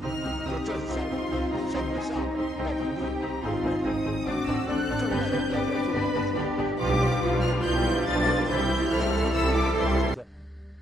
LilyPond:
<<
  \new Staff \with { instrumentName = "Violin section" } { \time 4/4 \key c \minor \tempo 4 = 142 f'''4 ees'''8 d'''8 c'''4. bes''8 | c'''8 aes''8 bes''8 c'''8 g''4. bes''8 | c'''4 ees'''4 d'''8 e'''8 fis'''4 | g'''4 d'''4 b''4 r4 |
\key c \major d'''4. f'''8 g'''4 a'''4 | g'''4 f'''4 e'''8 d'''8 c'''4 | }
  \new Staff \with { instrumentName = "Violin section" } { \time 4/4 \key c \minor <g' c''>8 <g' c''>8 <g' c''>8 <g' c''>8 <g' c''>8 <g' c''>8 <g' c''>8 <g' c''>8 | <g' c''>8 <g' c''>8 <g' c''>8 <g' c''>8 <g' c''>8 <g' c''>8 <g' c''>8 <g' c''>8 | <aes' c''>8 <aes' c''>8 <aes' c''>8 <aes' c''>8 <d' d''>8 <d' d''>8 <d' d''>8 <d' d''>8 | <g' d''>8 <g' d''>8 <g' d''>8 <g' d''>8 <g' d''>8 <g' d''>8 <g' d''>8 <g' d''>8 |
\key c \major <b' d''>16 <g' b'>16 <b' d''>16 <g' b'>16 <b' d''>16 <g' b'>16 <b' d''>16 <g' b'>16 <b' d''>16 <g' b'>16 <b' d''>16 <g' b'>16 <b' d''>16 <g' b'>16 <b' d''>16 <g' b'>16 | <e' c''>16 <g' e''>16 <e' c''>16 <g' e''>16 <e' c''>16 <g' e''>16 <e' c''>16 <g' e''>16 <e' c''>16 <g' e''>16 <e' c''>16 <g' e''>16 <e' c''>16 <g' e''>16 <e' c''>16 <g' e''>16 | }
  \new Staff \with { instrumentName = "Cello section" } { \time 4/4 \key c \minor ees'4 g'4 f'2 | ees'4 ees'2 g'4 | f'4 ees'4 fis'4 a'4 | b'4 b'2 g'4 |
\key c \major g'4 f'4 e'4 d'4 | e'4 a'2. | }
  \new Staff \with { instrumentName = "French horn section" } { \time 4/4 \key c \minor << { ees'1~ | ees'1 | ees'2 d'2~ | d'1 |
\key c \major f'1 | e'1 | } \\ { c'1~ | c'1 | c'1~ | c'2 b2 |
g1~ | g1 | } >> }
  \new Staff \with { instrumentName = "Viola section" } { \time 4/4 \key c \minor <c' ees'>8 <c' ees'>8 <c' ees'>8 <c' ees'>8 <c' ees'>8 <c' ees'>8 <c' ees'>8 <c' ees'>8 | <c' ees'>8 <c' ees'>8 <c' ees'>8 <c' ees'>8 <c' ees'>8 <c' ees'>8 <c' ees'>8 <c' ees'>8 | <c' ees'>8 <c' ees'>8 <c' ees'>8 <c' ees'>8 <c' d'>8 <c' d'>8 <c' d'>8 <c' d'>8 | <b d'>8 <b d'>8 <b d'>8 <b d'>8 <b d'>8 <b d'>8 <b d'>8 <b d'>8 |
\key c \major <f f'>16 <g d'>16 <f f'>16 <g d'>16 <f f'>16 <g d'>16 <f f'>16 <g d'>16 <f f'>16 <g d'>16 <f f'>16 <g d'>16 <f f'>16 <g d'>16 <f f'>16 <g d'>16 | <e e'>16 <g c'>16 <e e'>16 <g c'>16 <e e'>16 <g c'>16 <e e'>16 <g c'>16 <e e'>16 <g c'>16 <e e'>16 <g c'>16 <e e'>16 <g c'>16 <e e'>16 <g c'>16 | }
  \new Staff \with { instrumentName = "Double bass section" } { \clef bass \time 4/4 \key c \minor c,8 c,8 c,8 c,8 c,8 c,8 c,8 c,8 | c,8 c,8 c,8 c,8 c,8 c,8 c,8 c,8 | aes,,8 aes,,8 aes,,8 aes,,8 a,,8 a,,8 a,,8 a,,8 | g,,8 g,,8 g,,8 g,,8 g,,8 g,,8 g,,8 g,,8 |
\key c \major b,,4 b,,4 b,,4 b,,4 | c,4 c,4 c,4 c,4 | }
>>